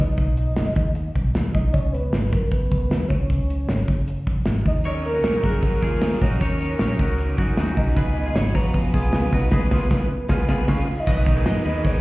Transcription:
0.00 C#2 D#5
0.17 B1, kick, closed hi-hat
0.37 closed hi-hat
0.56 F#1, snare, closed hi-hat
0.76 D#2, kick, closed hi-hat
0.95 closed hi-hat
1.15 B1, kick, closed hi-hat
1.35 D#2, snare, closed hi-hat
1.54 B1 D#5, kick, closed hi-hat
1.73 C#2 C#5, kick, closed hi-hat
1.93 B4, closed hi-hat
2.13 G#1, snare, closed hi-hat
2.32 F#2 A#4, kick, closed hi-hat
2.50 B4, kick, closed hi-hat
2.72 C#2, kick, closed hi-hat
2.90 D#2, snare, closed hi-hat
3.08 C#2 C#5, kick, closed hi-hat
3.30 C#2, kick, closed hi-hat
3.50 closed hi-hat
3.68 G#1, snare, closed hi-hat
3.88 F#1, kick, closed hi-hat
4.08 closed hi-hat
4.27 F1, kick, closed hi-hat
4.46 G#1, snare, closed hi-hat
4.66 D#2 D#5, kick, open hi-hat
4.84 D#3 F#3 C#4 D#4 A#4 C#5, closed hi-hat
5.03 C#4 D#4 A#4, closed hi-hat
5.15 F#4 A#4
5.23 A#1 D#3 F#3 C#4 D#4 A#4 C#5, snare, closed hi-hat
5.42 F#2 C#4 D#4 F#4 G#4 A#4, kick, closed hi-hat
5.61 F#3 C#4 D#4 A#4, kick, closed hi-hat
5.81 D#2 C#4 D#4 F4 G#4 A#4, kick, closed hi-hat
6.01 D#3 F#3 C#4 D#4 A#4, snare, closed hi-hat
6.20 A#1 C#4 D#4 F#4 A#4 C#5, kick, closed hi-hat
6.40 D#2 D#3 F#3 C#4 D#4 A#4 C#5, kick, closed hi-hat
6.60 C#4 D#4 A#4, closed hi-hat
6.71 F#4 A#4
6.79 A#1 D#3 F#3 C#4 D#4 A#4 C#5, snare, closed hi-hat
6.98 C#2 C#4 D#4 F#4 A#4, kick, closed hi-hat
7.17 F#3 C#4 D#4 A#4, closed hi-hat
7.37 F#2 C#4 D#4 F#4 A#4, kick, closed hi-hat
7.57 D#2 D#3 F#3 C#4 D#4 F#4 A#4, snare, closed hi-hat
7.75 B1 C#4 D#4 A#4 D#5, kick, closed hi-hat
7.95 C#2 C#3 G#3 B3 F4 G#4 B4, kick, closed hi-hat
8.15 B3 F4 B4, closed hi-hat
8.26 F4 G#4
8.35 G#1 C#3 G#3 B3 F4 G#4 B4 C#5, snare, closed hi-hat
8.55 F2 B3 F4 F#4 B4 A#5, kick, closed hi-hat
8.74 G#3 B3 F4 B4, kick, closed hi-hat
8.94 B1 B3 F4 G#4 B4, kick, closed hi-hat
9.13 C#2 C#3 G#3 B3 F4 B4, snare, closed hi-hat
9.33 B1 B3 D#4 F4 F#4 B4, kick, closed hi-hat
9.52 C#2 C#3 G#3 B3 F4 G#4 B4, kick, snare, crash
9.71 C#2 B3 F4 G#4 B4, kick, snare
9.90 C#2 C#3 G#3 B3 F4 B4, kick, snare
10.29 C#2 G#3 B3 F4 G#4 B4, kick, snare
10.49 C#2 B3 F4 G#4 B4, kick, snare
10.68 C#2 C#3 G#3 B3 C#4 F4 B4 F5, kick, snare, crash
10.99 D#5
11.07 B1 B2 D#3 F#3 B3 D#4 A#4 B4 D#5, kick, crash, tambourine
11.26 F#3 B3 D#4 A#4, kick, ride, tambourine
11.36 G#4 B4
11.44 F#2 B2 D#3 F#3 B3 D#4 A#4 B4 D#5, snare, ride, tambourine
11.65 D#2 F#3 B3 D#4 G#4 A#4 B4, ride, tambourine
11.84 F#3 B3 D#4 A#4 B4, kick, ride, tambourine

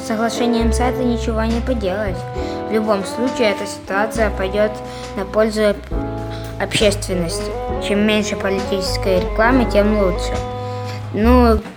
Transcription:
Already playing: F2 C3 F3 G3 A3 C4 E4
0.32 A3 D4 F4
0.37 A3
0.60 C2, brush sweep
1.49 C4, snare, hi-hat pedal
1.77 G2
2.07 B2
2.13 B3
2.35 E2 F#3 G#3 B3 D4, brush sweep
2.40 E4
3.01 D4
3.27 snare, hi-hat pedal
3.87 G#3 C#4
4.15 B1, brush sweep, snare
4.19 B3
5.03 snare, hi-hat pedal
5.91 A1 E3 A3 B3, brush sweep
5.95 C#4 G#4
6.80 G#1, snare, hi-hat pedal
7.12 E3
7.30 G#3
7.39 snare
7.54 B3
7.69 E1 G#3 F#4, brush sweep
7.77 C#4
7.99 E3
8.19 G#3
8.43 B3
8.58 snare, hi-hat pedal
8.65 C#4
8.87 G#1 B3
9.05 A3
9.16 G1, snare
9.28 G#3
9.43 G#1 F#3 G#3, brush sweep
9.48 F#3 B3 D4
9.54 G#4
9.70 G3
9.91 G#3
10.16 B3
10.34 G#2, snare, hi-hat pedal
11.23 C#2, brush sweep

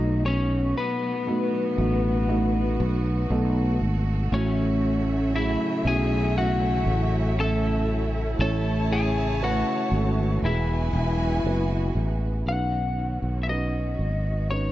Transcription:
Already playing: B1 B2 F#3 A3 B3 D#4 F#4 D#5
0.26 C#4 C#5
0.78 B3 B4
1.27 A3 B3 D#4 F#4
1.77 A1 A3 B3 D#4 F#4
2.28 A3 B3 D#4 F#4
2.80 B1
3.30 B1 A3 B3 D#4 A4
3.81 G#1
4.32 A1 A2 C#3 F#3 A3 C#4 E4 F#4 C#5 E5
5.35 A3 C#4 E4 G#4 E5
5.85 B1 A3 C#4 E4 F#4 G#4 G#5
6.37 A3 C#4 E4 F#4 F#5
6.86 A1
7.39 A3 C#4 E4 A4 A5
8.39 A1 C#3 E3 A3 C#4 E4 A4 C#5 A5
8.92 G#4 G#5
9.42 A3 C#4 E4 F#4 B4 F#5
9.92 G#1 A3 C#4 E4 A4
10.42 E1 B2 F#3 G#3 B3 E4 F#4 G#4 B4 E5 G#5
10.93 E1
11.44 F#1 B3 E4 F#4 B4
11.95 A1
12.46 B1 D#3 F#3 B3 C#4 D#4 F#4 B4 F#5
13.22 B1
13.43 E5
13.49 C#4 D#4 B4 D#5
13.99 G#1
14.50 C#4 D#4 B4 C#5

